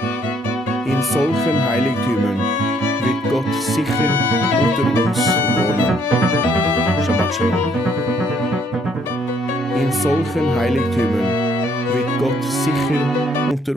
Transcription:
Already playing: violin D5
0.01 cello A2, viola B3, violin F#4
0.23 cello A2, viola B3, violin F#4 E5
0.45 cello A2, viola B3, violin F#4 D5
0.66 cello A2, viola B3, violin F#4 C#5
0.87 cello A2, viola B3, violin F#4 D5
1.09 cello A2, viola B3, violin F#4
1.30 cello G#2, viola B3, violin E4 E5
1.52 cello G#2, viola B3, violin E4
1.73 cello G#2, viola B3, violin E4
1.95 cello G#2, viola B3, violin E4 D5
2.16 cello G#2, viola B3, violin E4 B4
2.37 cello G#2, viola B3, violin E4 C#5
2.59 cello A2, viola C#4, violin E4
2.80 cello A2, viola C#4, violin E4 D5
3.01 cello A2, viola C#4, violin E4 C#5
3.23 cello A2, viola C#4, violin E4 B4
3.44 cello A2, viola C#4, violin E4 A4
3.66 cello A2, viola C#4, violin E4
3.87 cello A#2, viola C#4, violin E4 F#5
3.98 cello A#2, viola A#3
4.08 cello A#2, viola F#3
4.19 cello A#2, viola C#4
4.30 cello A#2, viola A#3
4.40 cello A#2, viola F#3
4.51 cello A#2, viola C#4, violin E5
4.61 cello A#2, viola A#3
4.72 violin C#5
4.82 cello A#2, viola C#4
4.94 cello A#2, viola A#3, violin D5
5.04 cello A#2, viola F#3
5.15 cello B2, viola B3, violin D4 F#5
5.26 cello B2, viola F#3
5.36 cello B2, viola D3
5.47 cello B2, viola B3
5.57 cello B2, viola F#3
5.69 cello B2, viola D3
5.77 cello B2, viola B3, violin E5
5.88 cello B2, viola F#3
6.01 violin D5
6.11 cello B2, viola B3
6.22 cello B2, viola F#3
6.32 cello B2, viola D3
6.44 cello E2, viola B3, violin G4 E5
6.55 cello E2, viola G3
6.64 cello E2, viola E3
6.76 cello E2, viola B3
6.86 cello F#2, viola F#3, violin D4
6.97 cello F#2, viola D3
7.07 cello F#2, viola B3, violin D5
7.19 cello F#2, viola F#3
7.30 violin E4 C#5
7.40 cello F#2, viola A#3
7.52 cello F#2, viola F#3, violin A#4
7.63 cello F#2, viola E3
7.74 cello B2, viola B3, violin D4 B4
7.85 cello B2, viola F#3
7.96 cello B2, viola D3
8.07 cello B2, viola B3
8.18 cello B2, viola F#3
8.29 cello B2, viola D3
8.39 cello B2, viola B3
8.51 cello B2, viola F#3
8.72 cello B2, viola B3
8.84 cello B2, viola F#3
8.95 cello B2, viola D3
9.06 cello B2, viola B3, violin F#4 D5
9.28 violin B4
9.48 viola C#4, violin C#5
9.70 violin B4
9.92 cello G2, viola D4, violin F#4
10.24 violin A4
10.33 cello F#2, viola A#3, violin F#4 A#4
10.57 violin B4
10.77 violin F#4 C#5
10.98 violin D5
11.20 cello A#2, violin E5
11.63 cello B2, viola B3, violin F#4 D5
11.86 violin B4
12.07 viola C#4, violin E4 C#5
12.29 violin B4
12.51 cello C#3, violin F#4
12.83 violin G4
12.93 cello D3, viola B3, violin F#4 A4
13.14 violin B4
13.35 viola B3, violin F#4 D5

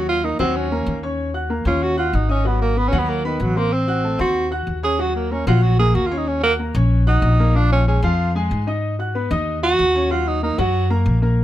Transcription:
Already playing: upright bass D#2, grand piano F#3 F#4 F#5
0.09 tenor saxophone F4
0.24 grand piano A#3 A#4 A#5, tenor saxophone D#4
0.39 upright bass D#2, grand piano F#3 F#4 F#5, tenor saxophone C4
0.56 tenor saxophone C#4
0.72 grand piano A#3 A#4 A#5
0.86 upright bass D#2
1.03 grand piano C#4 C#5 C#6
1.34 grand piano F#4 F#5 F#6
1.50 grand piano A#3 A#4 A#5
1.65 upright bass D#2, grand piano C#4 C#5 C#6, tenor saxophone F4
1.83 tenor saxophone F#4
1.97 tenor saxophone F4, grand piano F#4 F#5 F#6
2.13 upright bass G#1, tenor saxophone D#4
2.29 tenor saxophone C#4, grand piano D#4 D#5 D#6
2.44 grand piano F#3 F#4 F#5, tenor saxophone B3
2.62 tenor saxophone A#3
2.76 grand piano B3 B4 B5, tenor saxophone B3
2.88 grand piano F#3, tenor saxophone C#4
2.92 upright bass D#2, grand piano F#4 F#5
2.98 tenor saxophone B3
3.10 tenor saxophone A#3
3.24 tenor saxophone D#3, grand piano B3 B4 B5
3.40 upright bass A1, tenor saxophone F#3
3.56 tenor saxophone A#3, grand piano C4 C5 C6
3.73 tenor saxophone C4
3.88 grand piano F#4 F#5 F#6
4.04 grand piano A3 A4 A5
4.19 upright bass D#2, grand piano C4 C5 C6, tenor saxophone F#4
4.51 grand piano F#4 F#5 F#6
4.67 upright bass D#2
4.83 grand piano C#4 C#5 C#6, tenor saxophone G#4
4.99 grand piano F#3 F#4 F#5, tenor saxophone F#4
5.16 tenor saxophone A#3
5.31 grand piano A#3 A#4 A#5, tenor saxophone C#4
5.47 upright bass A#1, grand piano F#3 F#4 F#5, tenor saxophone F4
5.63 tenor saxophone F#4
5.79 grand piano A#3 A#4 A#5, tenor saxophone G#4
5.95 upright bass D#2, tenor saxophone F#4
6.06 tenor saxophone F4
6.11 grand piano C#4 C#5 C#6
6.18 tenor saxophone D#4
6.28 tenor saxophone C#4
6.43 tenor saxophone A#3, grand piano F#4 F#5 F#6
6.59 grand piano A#3 A#4 A#5
6.75 upright bass A#1, grand piano C#4 C#5 C#6
7.07 tenor saxophone D#4, grand piano F#4 F#5 F#6
7.22 upright bass A#1
7.40 grand piano A#3 A#4 A#5
7.55 grand piano F3 F4 F5, tenor saxophone D4
7.72 tenor saxophone C#4
7.87 grand piano G#3 G#4 G#5, tenor saxophone C#4
8.02 upright bass F2, grand piano F3 F4 F5, tenor saxophone F4
8.35 grand piano G#3 G#4 G#5
8.51 upright bass G#2
8.67 grand piano D#4 D#5 D#6
8.99 grand piano F#4 F#5 F#6
9.15 grand piano B3 B4 B5
9.31 upright bass D#2, grand piano D#4 D#5 D#6
9.63 grand piano F#4 F#5 F#6, tenor saxophone F#4
9.79 upright bass D#2
9.95 grand piano C#4 C#5 C#6
10.10 grand piano F#3 F#4 F#5, tenor saxophone F4
10.28 tenor saxophone D#4
10.43 grand piano A#3 A#4 A#5, tenor saxophone D#4
10.58 upright bass F#2, grand piano F#3 F#4 F#5, tenor saxophone F#4
10.90 grand piano A#3 A#4 A#5
11.06 upright bass A#1
11.22 grand piano A#3 A#4 A#5

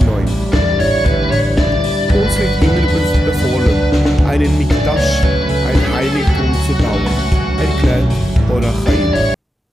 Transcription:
0.01 fingered electric bass A1, clean electric guitar A2 D3 G3 D4 E4, kick, closed hi-hat
0.27 clean electric guitar G3 D4 E4, open hi-hat
0.53 fingered electric bass E2, clean electric guitar D3 G3 D4 E4, lead electric guitar D5, kick, snare
0.79 fingered electric bass A1, clean electric guitar G3 D4 E4, lead electric guitar C#5, open hi-hat
1.05 clean electric guitar A2 D3 G3 D4 E4, lead electric guitar B4, kick, closed hi-hat
1.31 fingered electric bass A1, clean electric guitar G3 D4 E4, lead electric guitar C#5, open hi-hat
1.57 clean electric guitar D3 G3 D4 E4, lead electric guitar D5, kick, snare, closed hi-hat
1.83 clean electric guitar G3 D4 E4, open hi-hat
2.10 fingered electric bass G1, clean electric guitar G2 D3 F#3 B3 D4, lead electric guitar B4, kick, closed hi-hat
2.35 clean electric guitar F#3 B3 D4, lead electric guitar B4, open hi-hat
2.61 fingered electric bass D2, clean electric guitar D3 F#3 A3 B3 D4, kick, snare, closed hi-hat
2.76 clean electric guitar B3
2.87 fingered electric bass E2, clean electric guitar F#3 B3 D4, open hi-hat
3.14 clean electric guitar G2 D3 F#3 B3 D4, kick, closed hi-hat
3.39 fingered electric bass F#2, clean electric guitar F#3 B3 D4, open hi-hat
3.65 fingered electric bass D2, clean electric guitar D3 F#3 B3 D4, kick, snare
3.92 fingered electric bass C#2, clean electric guitar F#3 B3 D4, snare
4.05 snare
4.18 fingered electric bass D2, clean electric guitar D3 F#3 A3 C#4, kick, closed hi-hat
4.44 clean electric guitar F#3 A3 C#4, open hi-hat
4.70 fingered electric bass A1, clean electric guitar D3 F#3 A3 C#4, lead electric guitar D5, kick, snare
4.96 fingered electric bass C#2, clean electric guitar F#3 A3 B3 C#4, lead electric guitar C#5, open hi-hat
5.11 clean electric guitar C#4
5.23 clean electric guitar D3 F#3 A3 C#4, lead electric guitar B4, kick, closed hi-hat
5.49 fingered electric bass C#2, clean electric guitar F#3 A3 C#4, open hi-hat
5.75 clean electric guitar D3 F#3 A3 C#4, lead electric guitar A4, kick, snare, closed hi-hat
6.02 clean electric guitar F#3 A3 C#4, open hi-hat
6.27 fingered electric bass D2, clean electric guitar D3 F#3 A3 C#4, lead electric guitar F#4, kick, closed hi-hat
6.53 clean electric guitar F#3 A3 C#4, open hi-hat
6.80 fingered electric bass A1, clean electric guitar D3 F#3 G3 A3 C#4, kick, snare, closed hi-hat
6.93 clean electric guitar A3
7.06 fingered electric bass C#2, clean electric guitar F#3 A3 B3 C#4, open hi-hat
7.19 clean electric guitar C#4
7.32 clean electric guitar D3 F#3 A3 C#4, kick, closed hi-hat
7.58 fingered electric bass D2, clean electric guitar F#3 G3 A3 C#4, open hi-hat
7.71 clean electric guitar A3
7.84 fingered electric bass B1, clean electric guitar D3 F#3 A3 C#4, kick, snare, closed hi-hat
8.10 fingered electric bass G1, clean electric guitar F#3 A3 C#4, open hi-hat
8.36 fingered electric bass A1, clean electric guitar A2 D3 G3 D4 E4, kick, closed hi-hat
8.62 clean electric guitar G3 D4 E4, open hi-hat
8.87 fingered electric bass E2, clean electric guitar D3 G3 D4 E4, lead electric guitar D5, kick, snare, closed hi-hat
9.14 fingered electric bass A1, clean electric guitar G3 D4 E4, lead electric guitar C#5, open hi-hat

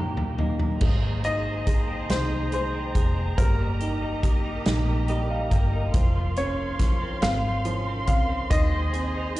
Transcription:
Already playing: upright piano D#2 A#2 A#5, string section D#2 D#3 A#3 G4, clean electric guitar D#3 A#3 G4, grand piano C5
0.17 floor tom
0.38 upright piano D#3 D#5, clean electric guitar A#3, floor tom
0.59 floor tom
0.81 fingered electric bass G#1, clean electric guitar D#3, upright piano G#3, string section G#4 C5 D#5 A#5, kick, crash
1.03 clean electric guitar A#3
1.24 upright piano D#4, clean electric guitar G#4, grand piano D#5, closed hi-hat
1.45 clean electric guitar C4
1.67 clean electric guitar A#3, upright piano G#4, kick, closed hi-hat
1.88 clean electric guitar C4
2.09 fingered electric bass C2, clean electric guitar D#3, upright piano D#4, grand piano C5, snare, closed hi-hat
2.31 clean electric guitar A#3
2.52 upright piano G#3, clean electric guitar G#4, grand piano C5, closed hi-hat
2.74 clean electric guitar C4
2.95 fingered electric bass F1, clean electric guitar A#3, upright piano G#4, kick, closed hi-hat
3.16 clean electric guitar C4
3.37 fingered electric bass G1, upright piano G3, clean electric guitar A#3, string section G4 A#4 D#5, grand piano A#4, kick, closed hi-hat
3.59 clean electric guitar A#3
3.80 upright piano D#4, clean electric guitar G4, closed hi-hat
4.02 clean electric guitar D#4
4.23 clean electric guitar A#3, upright piano G4, kick, closed hi-hat
4.45 clean electric guitar D#4
4.65 fingered electric bass A#1, clean electric guitar A#3, upright piano D#4, snare, closed hi-hat
4.88 clean electric guitar A#3
5.08 upright piano G3 D#5, clean electric guitar G4, closed hi-hat
5.30 clean electric guitar D#4, upright piano F5
5.51 fingered electric bass G1, clean electric guitar A#3, upright piano G4 G5, kick, closed hi-hat
5.73 clean electric guitar D#4
5.94 fingered electric bass F1, clean electric guitar F3, upright piano F3, string section F5 C6, kick, closed hi-hat
6.15 clean electric guitar F3
6.36 clean electric guitar C#4, upright piano C#4, grand piano C#5, closed hi-hat
6.79 upright piano F3, clean electric guitar F3, kick, snare, closed hi-hat
7.02 clean electric guitar C4
7.22 fingered electric bass G#1, clean electric guitar F3, upright piano C4, grand piano F5, snare, closed hi-hat
7.44 clean electric guitar F3
7.65 upright piano F3, clean electric guitar C#4, closed hi-hat
7.87 clean electric guitar C4
8.07 fingered electric bass C#2, clean electric guitar F3, upright piano C4, grand piano F5, kick, closed hi-hat
8.29 clean electric guitar C4
8.50 fingered electric bass D#2, upright piano D#3, clean electric guitar C4, string section G#4 C5 D#5, grand piano D#5, kick, closed hi-hat
8.72 clean electric guitar C4
8.93 upright piano C4, clean electric guitar G#4, closed hi-hat
9.14 clean electric guitar D#4
9.36 clean electric guitar C4, upright piano D#4, closed hi-hat

